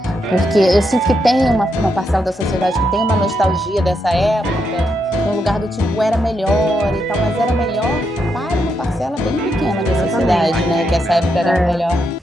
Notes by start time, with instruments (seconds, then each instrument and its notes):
0.04 upright bass A1, steel-string acoustic guitar A2
0.23 clean electric guitar G4 E5, muted upright bass stroke
0.37 upright bass E2, steel-string acoustic guitar E3 G3 C#4 E4, clean electric guitar G4 E5
0.57 steel-string acoustic guitar C#4 E4, clean electric guitar B4 G5, muted upright bass stroke
0.70 upright bass D2, steel-string acoustic guitar G2, clean electric guitar B4 G5
0.91 clean electric guitar C#5 A5, muted upright bass stroke
1.05 upright bass D#2, steel-string acoustic guitar F#2, clean electric guitar C#5 A5
1.25 clean electric guitar E5, muted upright bass stroke
1.39 upright bass E1, steel-string acoustic guitar E2
1.61 muted upright bass stroke
1.72 upright bass G#1, steel-string acoustic guitar D3 G#3 B3 E4
1.94 steel-string acoustic guitar B3 E4, muted upright bass stroke
2.07 upright bass D2, steel-string acoustic guitar B2
2.29 muted upright bass stroke
2.40 upright bass E1, steel-string acoustic guitar D3 G#3 B3 E4
2.61 steel-string acoustic guitar E4, clean electric guitar G#5, muted upright bass stroke
2.75 upright bass B1, steel-string acoustic guitar B2, clean electric guitar B5
2.96 clean electric guitar B5, muted upright bass stroke
3.09 upright bass F#2, steel-string acoustic guitar D#3 A3 B3 F#4
3.30 steel-string acoustic guitar B3 F#4, clean electric guitar B5, muted upright bass stroke
3.43 upright bass E2, steel-string acoustic guitar G#2
3.64 muted upright bass stroke
3.77 upright bass D#2, steel-string acoustic guitar F#2
3.98 muted upright bass stroke
4.11 upright bass E1, steel-string acoustic guitar E2
4.32 muted upright bass stroke
4.44 upright bass G#1, steel-string acoustic guitar D3 G#3 B3 E4, clean electric guitar E4 C#5
4.64 steel-string acoustic guitar B3 E4, clean electric guitar G#4 E5, muted upright bass stroke
4.78 upright bass D2, steel-string acoustic guitar B2, clean electric guitar E5
4.98 muted upright bass stroke
5.11 upright bass G#1, steel-string acoustic guitar D3 G#3 B3 E4
5.32 steel-string acoustic guitar B3 E4, muted upright bass stroke
5.45 upright bass A1, steel-string acoustic guitar A2
5.66 muted upright bass stroke
5.79 upright bass E2, steel-string acoustic guitar E3 G3 C#4 E4
6.00 steel-string acoustic guitar C#4 E4, muted upright bass stroke
6.13 upright bass D2, steel-string acoustic guitar E2
6.35 muted upright bass stroke
6.46 upright bass D#2, steel-string acoustic guitar E3 G3 C#4 E4, clean electric guitar B4
6.67 steel-string acoustic guitar C#4 E4, clean electric guitar E5, muted upright bass stroke
6.80 upright bass E1, steel-string acoustic guitar E2, clean electric guitar B4
7.00 clean electric guitar B4, muted upright bass stroke
7.14 upright bass G#1, steel-string acoustic guitar D3 G#3 B3 E4, clean electric guitar E5
7.35 clean electric guitar B4, muted upright bass stroke
7.48 upright bass D2, steel-string acoustic guitar B2, clean electric guitar B4
7.69 clean electric guitar E5, muted upright bass stroke
7.82 upright bass E1, steel-string acoustic guitar D3 G#3 B3 E4, clean electric guitar B4
8.02 steel-string acoustic guitar B3 E4, clean electric guitar G#4, muted upright bass stroke
8.16 upright bass G#1, steel-string acoustic guitar E2
8.37 muted upright bass stroke
8.50 upright bass B1, steel-string acoustic guitar D3 G#3 B3 E4
8.70 steel-string acoustic guitar B3 E4, muted upright bass stroke
8.84 upright bass A1, steel-string acoustic guitar B2
9.04 muted upright bass stroke
9.17 upright bass G#1, steel-string acoustic guitar D3 G#3 B3 E4
9.38 steel-string acoustic guitar B3 E4, clean electric guitar D4 B4, muted upright bass stroke
9.51 upright bass A1, steel-string acoustic guitar A2, clean electric guitar G4 B4
9.72 clean electric guitar G4 B4, muted upright bass stroke
9.85 upright bass C#2, steel-string acoustic guitar E3 G3 C#4 E4, clean electric guitar G4 E5
10.06 steel-string acoustic guitar C#4 E4, clean electric guitar G4 E5, muted upright bass stroke
10.20 upright bass G1, steel-string acoustic guitar E2, clean electric guitar G4 E5
10.40 clean electric guitar B4 G5, muted upright bass stroke
10.53 upright bass A1, steel-string acoustic guitar E3 G3 C#4 E4, clean electric guitar B4 G5
10.74 clean electric guitar B4 G5, muted upright bass stroke
10.87 upright bass C#2, steel-string acoustic guitar A2, clean electric guitar E5
11.09 muted upright bass stroke
11.22 upright bass E2, steel-string acoustic guitar E3 G3 C#4 E4
11.42 steel-string acoustic guitar C#4 E4, muted upright bass stroke
11.55 upright bass D2, steel-string acoustic guitar E2
11.77 muted upright bass stroke
11.89 upright bass C#2, steel-string acoustic guitar E3 G3 C#4 E4
12.10 steel-string acoustic guitar C#4 E4, muted upright bass stroke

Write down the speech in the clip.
Porque eu sinto que tem uma, uma parcela da sociedade que tem uma nostalgia dessa época, no lugar do tipo era melhor e tal, mas era melhor para uma parcela bem pequena da Exatamente. sociedade, né? Que essa né? época era É. melhor.